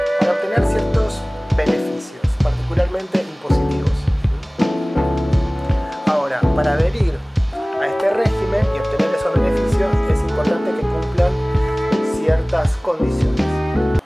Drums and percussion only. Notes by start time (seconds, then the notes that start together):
0.06 ride
0.21 snare, hi-hat pedal, ride
0.58 kick
0.79 ride
0.94 kick, ride
1.50 kick, ride
1.67 snare, hi-hat pedal, ride
2.24 kick, ride
2.40 kick, ride
2.77 kick, snare
2.99 ride
3.14 snare, hi-hat pedal, ride
3.50 kick
3.71 ride
3.87 kick, ride
4.08 kick
4.24 kick
4.43 ride
4.59 snare, hi-hat pedal, ride
5.17 ride
5.33 kick, ride
5.70 kick, snare
5.92 ride
6.07 snare, hi-hat pedal, ride
6.43 kick
6.64 ride
6.80 kick, ride
7.00 kick
7.36 kick, ride
8.26 kick, ride
8.62 kick, snare
8.84 ride
8.99 snare, hi-hat pedal, ride
9.36 kick
9.57 ride
9.72 kick, ride
9.93 kick
10.10 kick
10.28 ride
10.45 snare, hi-hat pedal, ride
11.02 ride
11.18 kick, ride
11.55 kick, snare
11.77 ride
11.92 snare, hi-hat pedal, ride
12.28 kick
12.49 ride
12.65 kick, ride
13.21 kick, ride
13.37 snare, hi-hat pedal, ride
13.95 kick, ride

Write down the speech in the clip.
para obtener ciertos beneficios, particularmente impositivos. Ahora, para adherir a este régimen y obtener esos beneficios es importante que cumplan ciertas condiciones.